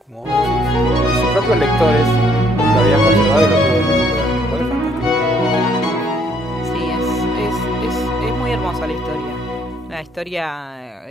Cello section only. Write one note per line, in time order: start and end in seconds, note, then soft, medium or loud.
0.26 1.39 B2 soft
1.43 2.59 A#2 medium
2.59 2.98 A2 medium
2.97 3.36 G#2 medium
3.37 3.77 F#2 medium
3.77 4.79 B2 soft
5.02 6.00 B2 soft
6.27 9.51 B2 soft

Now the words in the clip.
como vos decís, y sus propios lectores lo habían conservado y lo pudo recuperar, que lo cual es fantástico también. Sí, es, es, es, es muy hermosa la historia. La historia